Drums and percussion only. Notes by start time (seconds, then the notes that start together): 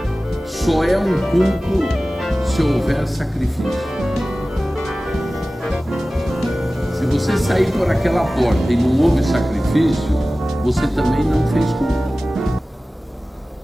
0.04 kick, open hi-hat
0.32 closed hi-hat
0.49 open hi-hat
0.60 kick, open hi-hat
0.88 closed hi-hat
1.04 open hi-hat
1.17 kick, open hi-hat
1.45 closed hi-hat
1.62 open hi-hat
1.74 kick, open hi-hat
1.90 kick, ride
2.31 kick, snare, open hi-hat
2.48 kick
2.59 closed hi-hat
2.76 open hi-hat
2.87 kick, open hi-hat
3.15 closed hi-hat
3.32 open hi-hat
3.43 kick, open hi-hat
3.72 closed hi-hat
3.88 open hi-hat
4.00 kick, open hi-hat
4.16 snare, ride
4.56 kick, open hi-hat
4.85 closed hi-hat
5.01 open hi-hat
5.14 kick, open hi-hat
5.43 closed hi-hat
5.59 open hi-hat
5.70 kick, open hi-hat
5.99 closed hi-hat
6.09 snare
6.15 snare, open hi-hat
6.26 kick, open hi-hat
6.42 snare, ride
6.71 snare, open hi-hat
6.82 kick, open hi-hat
7.11 closed hi-hat
7.39 kick, open hi-hat
7.67 closed hi-hat
7.95 kick, open hi-hat
8.40 snare
8.51 kick, crash
8.80 closed hi-hat
8.96 open hi-hat
9.08 kick, open hi-hat
9.36 closed hi-hat
9.53 open hi-hat
9.64 kick, open hi-hat
9.93 snare, closed hi-hat
10.09 kick
10.21 kick, open hi-hat
10.49 closed hi-hat
10.65 open hi-hat
10.76 kick, open hi-hat
11.05 closed hi-hat
11.21 open hi-hat
11.33 kick, open hi-hat
11.61 closed hi-hat
11.89 kick, open hi-hat
12.18 closed hi-hat
12.35 open hi-hat
12.46 kick, open hi-hat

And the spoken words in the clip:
só é um culto se houver sacrifício. Se você sair por aquela porta e não houve sacrifício, você também não fez culto.